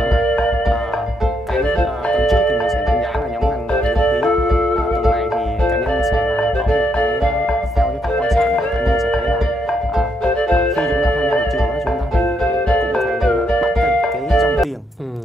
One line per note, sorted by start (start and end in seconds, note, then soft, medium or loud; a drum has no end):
0.00 0.95 A#4 medium
0.00 0.10 D5 soft
0.00 0.94 D5 medium
0.00 0.10 F5 medium
0.11 0.36 A#4 medium
0.11 0.37 D5 medium
0.11 0.37 F5 medium
0.11 bombo low medium
0.37 0.52 A#4 medium
0.37 0.52 D5 medium
0.37 0.51 F5 medium
0.37 bombo rim medium
0.37 bombo low medium
0.52 0.64 D5 soft
0.52 0.64 F5 medium
0.52 bombo low medium
0.65 0.91 A#4 medium
0.65 0.92 D5 medium
0.65 0.93 F5 loud
0.65 bombo low medium
0.92 1.07 A#4 medium
0.92 1.06 D5 medium
0.92 1.05 F5 medium
0.92 bombo rim medium
1.06 1.20 D5 soft
1.06 1.20 F5 medium
1.06 bombo low medium
1.20 1.47 A4 medium
1.20 1.48 C5 medium
1.20 1.48 F5 medium
1.20 bombo low medium
1.48 1.64 G4 medium
1.48 1.62 A4 medium
1.48 1.61 C5 medium
1.48 1.64 C5 medium
1.48 1.60 F5 medium
1.48 bombo rim soft
1.48 bombo low medium
1.61 1.76 A4 medium
1.61 1.74 C5 soft
1.61 1.76 D5 loud
1.61 1.75 F5 soft
1.61 bombo low medium
1.75 1.83 F4 medium
1.75 2.00 A4 medium
1.75 2.01 C5 medium
1.75 1.83 C5 medium
1.75 2.02 F5 medium
1.75 bombo low medium
2.01 2.16 A4 medium
2.01 3.09 A4 medium
2.01 2.16 C5 medium
2.01 3.09 D5 loud
2.01 2.14 F5 medium
2.01 bombo rim medium
2.15 2.30 C5 soft
2.15 2.30 F5 medium
2.15 bombo low medium
2.30 2.58 A4 medium
2.30 2.58 D5 medium
2.30 2.58 F5 medium
2.30 bombo low medium
2.59 2.72 A4 medium
2.59 2.72 D5 medium
2.59 2.71 F5 medium
2.59 bombo rim soft
2.72 2.85 D5 soft
2.72 2.85 F5 medium
2.72 bombo low medium
2.86 3.12 A4 medium
2.86 3.13 D5 medium
2.86 3.13 F5 medium
2.86 bombo low medium
3.14 3.27 A4 medium
3.14 3.27 D5 medium
3.14 3.27 F5 medium
3.14 bombo rim medium
3.14 bombo low medium
3.28 3.41 D5 soft
3.28 3.41 F5 medium
3.41 3.67 A4 medium
3.41 3.68 D5 medium
3.41 3.69 F5 medium
3.41 bombo low medium
3.68 3.85 G4 medium
3.68 3.82 A4 medium
3.68 3.84 C5 medium
3.68 3.82 D5 medium
3.68 3.80 F5 medium
3.68 bombo rim medium
3.68 bombo low soft
3.81 3.95 A4 medium
3.81 3.95 D5 loud
3.81 3.94 D5 soft
3.81 3.94 F5 medium
3.81 bombo low medium
3.95 4.19 A4 medium
3.95 4.21 A4 medium
3.95 4.20 D5 medium
3.95 4.21 D5 medium
3.95 4.21 F5 medium
3.95 bombo low medium
4.21 5.28 F4 medium
4.21 4.35 A4 medium
4.21 5.28 A4 medium
4.21 4.36 D5 medium
4.21 4.34 F5 medium
4.21 bombo rim medium
4.35 4.48 D5 soft
4.35 4.49 F5 medium
4.35 bombo low medium
4.49 4.75 A4 medium
4.49 4.76 D5 medium
4.49 4.77 F5 medium
4.49 bombo low medium
4.76 4.90 A4 medium
4.76 4.90 D5 medium
4.76 4.90 F5 medium
4.76 bombo low medium
4.91 5.03 D5 soft
4.91 5.03 F5 medium
4.91 bombo low medium
5.03 5.29 A4 medium
5.03 5.30 D5 medium
5.03 5.30 F5 loud
5.03 bombo low medium
5.30 5.44 A4 medium
5.30 5.45 D5 medium
5.30 5.45 F5 medium
5.30 bombo rim medium
5.45 5.58 D5 soft
5.45 5.59 F5 medium
5.45 bombo low medium
5.58 5.89 F4 medium
5.58 5.84 A4 medium
5.58 5.88 C5 medium
5.58 5.85 D5 medium
5.58 5.86 F5 medium
5.58 bombo low medium
5.85 5.99 A4 medium
5.85 6.54 A4 medium
5.85 5.99 D5 medium
5.85 6.54 D5 medium
5.85 5.98 F5 medium
5.85 bombo rim soft
5.85 bombo low soft
5.99 6.13 D5 soft
5.99 6.12 F5 medium
5.99 bombo low medium
6.12 6.39 A4 medium
6.12 6.40 D5 medium
6.12 6.41 F5 medium
6.12 bombo low medium
6.39 6.54 A4 medium
6.39 6.54 D5 medium
6.39 6.54 F5 medium
6.39 bombo rim medium
6.53 6.60 G4 medium
6.53 6.60 C5 medium
6.53 6.67 D5 soft
6.53 6.68 F5 medium
6.53 bombo low medium
6.66 6.92 A4 medium
6.66 6.93 A4 medium
6.66 6.93 D5 loud
6.66 6.93 D5 medium
6.66 6.94 F5 medium
6.66 bombo low medium
6.94 7.08 A4 medium
6.94 7.24 A4 medium
6.94 7.23 D5 medium
6.94 7.08 D5 medium
6.94 7.06 F5 medium
6.94 bombo rim soft
6.94 bombo low soft
7.07 7.20 D5 soft
7.07 7.21 F5 soft
7.21 7.47 A4 medium
7.21 7.48 D5 medium
7.21 7.63 D5 medium
7.21 7.63 F5 medium
7.21 7.49 F5 medium
7.21 bombo low medium
7.49 7.63 A4 medium
7.49 7.63 D5 medium
7.49 7.61 F5 medium
7.49 bombo rim medium
7.49 bombo low medium
7.63 7.75 D5 soft
7.63 7.75 F5 soft
7.63 bombo low medium
7.75 8.01 A#4 medium
7.75 8.02 D5 medium
7.75 8.03 F5 medium
7.75 bombo low medium
8.03 8.17 A#4 medium
8.03 8.17 D5 medium
8.03 8.16 F5 medium
8.03 bombo rim soft
8.03 bombo low soft
8.07 8.23 A4 medium
8.07 8.23 C5 medium
8.17 8.30 D5 soft
8.17 8.33 D5 medium
8.17 8.30 F5 medium
8.21 8.33 A#4 medium
8.30 8.57 A#4 medium
8.30 8.58 D5 medium
8.30 8.59 F5 medium
8.30 bombo low medium
8.34 8.58 A#4 medium
8.34 8.58 F5 loud
8.58 8.72 A#4 medium
8.58 9.64 A#4 medium
8.58 8.72 D5 medium
8.58 9.65 D5 medium
8.58 8.70 F5 medium
8.58 bombo rim medium
8.72 8.85 D5 soft
8.72 8.86 F5 medium
8.72 bombo low medium
8.85 9.12 A#4 medium
8.85 9.13 D5 medium
8.85 9.13 F5 medium
8.85 bombo low medium
9.13 9.27 A#4 medium
9.13 9.27 D5 medium
9.13 9.25 F5 medium
9.13 bombo rim medium
9.13 bombo low soft
9.27 9.40 D5 soft
9.27 9.40 F5 medium
9.27 bombo low medium
9.40 9.65 A#4 medium
9.40 9.66 D5 medium
9.40 9.67 F5 loud
9.40 bombo low medium
9.67 9.81 A#4 medium
9.67 9.81 D5 medium
9.67 9.80 F5 medium
9.67 bombo rim medium
9.81 9.94 D5 soft
9.81 9.93 F5 medium
9.81 bombo low medium
9.93 10.19 A4 medium
9.93 10.21 C5 medium
9.93 10.21 F5 loud
9.93 bombo low medium
10.21 10.35 G4 medium
10.21 10.35 A4 medium
10.21 10.34 C5 medium
10.21 10.35 C5 medium
10.21 10.32 F5 medium
10.21 bombo rim soft
10.21 bombo low soft
10.33 10.48 A4 medium
10.33 10.47 C5 soft
10.33 10.47 D5 medium
10.33 10.47 F5 medium
10.47 10.75 F4 medium
10.47 10.74 A4 medium
10.47 10.75 C5 medium
10.47 10.76 F5 medium
10.52 bombo low medium
10.74 11.84 A4 medium
10.74 10.90 A4 medium
10.74 10.89 C5 medium
10.74 11.84 D5 loud
10.74 10.87 F5 medium
10.78 bombo rim medium
10.88 11.04 C5 soft
10.88 11.02 F5 soft
10.88 bombo low medium
11.02 11.29 A4 medium
11.02 11.29 D5 medium
11.02 11.30 F5 medium
11.02 bombo low medium
11.30 11.44 A4 medium
11.30 11.44 D5 medium
11.30 11.43 F5 medium
11.30 bombo rim medium
11.44 11.57 D5 soft
11.44 11.57 F5 soft
11.44 bombo low medium
11.58 11.85 A4 medium
11.58 11.85 D5 medium
11.58 11.85 F5 medium
11.58 bombo low medium
11.86 11.99 A4 medium
11.86 11.99 D5 medium
11.86 11.97 F5 medium
11.86 bombo rim medium
11.86 bombo low medium
11.99 12.11 D5 soft
11.99 12.11 F5 medium
11.99 bombo low medium
12.11 12.38 F4 medium
12.11 12.38 A4 medium
12.11 12.38 C5 medium
12.11 12.37 C5 medium
12.11 12.39 F5 medium
12.11 bombo low medium
12.38 12.53 A4 medium
12.38 12.44 A4 medium
12.38 12.67 C5 medium
12.38 12.53 C5 medium
12.38 12.52 F5 medium
12.38 bombo low medium
12.43 12.70 G4 medium
12.53 12.66 C5 soft
12.53 12.66 F5 medium
12.66 12.93 A4 medium
12.66 12.74 A#4 medium
12.66 12.93 C5 medium
12.66 12.95 D5 medium
12.66 12.94 F5 medium
12.66 bombo low medium
12.73 12.96 A4 medium
12.93 13.21 G4 medium
12.93 13.07 A4 medium
12.93 13.20 C5 medium
12.93 13.08 C5 medium
12.93 13.07 F5 medium
12.93 bombo rim medium
13.08 13.22 C5 medium
13.08 13.20 F5 medium
13.20 13.49 F4 medium
13.20 13.47 A#4 medium
13.20 13.48 A#4 loud
13.20 13.48 D5 medium
13.20 13.48 F5 medium
13.20 bombo low medium
13.47 13.74 A#4 medium
13.47 13.62 A#4 medium
13.47 13.74 D5 medium
13.47 13.62 D5 medium
13.47 13.61 F5 medium
13.47 bombo low medium
13.62 13.74 D5 soft
13.62 13.75 F5 medium
13.75 14.13 A#4 medium
13.75 14.02 A#4 medium
13.75 14.02 D5 medium
13.75 14.13 F5 loud
13.75 14.03 F5 medium
13.75 bombo low medium
14.03 14.16 A#4 medium
14.03 14.16 D5 medium
14.03 14.15 F5 medium
14.03 bombo rim medium
14.17 14.28 D5 soft
14.17 14.29 F5 medium
14.28 14.56 A4 medium
14.28 14.59 A4 medium
14.28 14.58 D5 loud
14.28 14.56 D5 medium
14.28 14.57 F5 loud
14.28 bombo low medium
14.57 14.63 G4 medium
14.57 14.63 A4 medium
14.57 14.63 C5 loud
14.57 14.63 D5 medium
14.57 14.63 F5 medium
14.57 bombo low medium